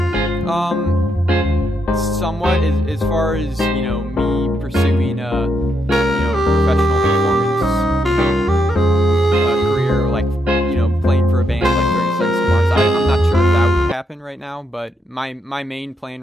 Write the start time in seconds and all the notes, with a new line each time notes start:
Already playing: C#3 F4 C5
0.13 G#1 G#3 C#4 F4 G#4 C5
0.43 F3
0.71 G#3 C#4 F4 C5
0.86 F2
1.01 G2
1.15 F2
1.28 G#3 C#4 F4 G#4 C5
1.45 D#2
1.58 G1
1.87 G#1 G#3 D#4 G4 C5
2.44 D#2 G#3 D#4 G4 C5
2.88 G#2
3.01 G#1 G#3 D#4 G4 C5
3.32 A#1
3.59 G#3 D#4 G4 C5
3.89 A1
4.17 A#1 G#3 A#3 C#4 F4 A#4
4.74 F2 G#3 C#4 F4 G#4 A#4 C#5
5.04 A#2
5.32 A#1 G#3 C#4 F4 A#4
5.61 C2
5.89 G#3 C#4 F4 G#4 A#4 C#5
6.18 D2
6.34 G4
6.46 D#2 D#3 G3 C#4 D#4 G4 A#4
6.78 G4
7.04 G2 G3 C#4 D#4 G4 A#4 C#5
7.32 A#2
7.61 A#1 G3 C#4 D#4 C5
7.90 C2
8.05 F4
8.18 G3 C#4 D#4 G4 A#4 C#5
8.47 E2 G4
8.70 A#4
8.76 F2 C#3 G#3 C#4 F4 G#4 C5
9.32 G#3 C#4 F4 G#4 C5
9.62 G#2
9.76 C3
9.89 C2 G#3 C#4 F4 C5
10.19 C#2
10.47 G#3 C#4 F4 G#4 C5
10.75 E2
11.04 F2 F3 G#3 C4 F4 G#4 C5
11.48 C#2
11.61 C2 G#3 C4 F4 G#4 C5
11.91 F3
12.19 G#3 C4 F4 A#4 C5
12.47 F2
12.75 G2 G#3 C4 F4 G#4 C5 D#5
13.05 D#2
13.19 E2
13.33 F2 G#3 C4 F4 C5
13.76 C#2